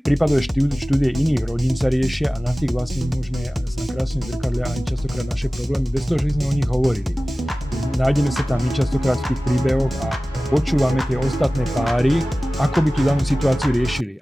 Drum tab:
HH |xxoxxxoxxxoxxxox|xxoxxxoxxxoxxxox|xxoxxxoxxxoxxxox|xxoxxxoxxxoxxxox|
CP |----------------|----------------|----------------|----------------|
CG |----------------|----------------|----------------|----------------|
BD |o---o---o---o---|o---o---o---o---|o---o---o---o---|o---o---o---o---|

HH |xxoxxxoxxxoxxxox|xxoxxxoxxxoxxxox|xxoxxxoxxxoxxxox|xxoxxxoxxxoxxxox|
CP |----x-------x---|----x-------x---|----x-------x---|----x-x-----x---|
CG |-o---------o----|-o-------o------|-o---------o----|-o-------o------|
BD |o---o---o---o---|o---o---o---o---|o---o---o---o---|o---o---o---o---|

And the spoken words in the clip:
prípadové štúdie, štúdie iných rodín sa riešia a na tých vlastne my môžeme sa krásne zrkadlia aj častokrát naše problémy, bez toho, že by sme o nich hovorili. Nájdeme sa tam my častokrát v tých príbehoch a počúvame tie ostatné páry, ako by tú danú situáciu riešili.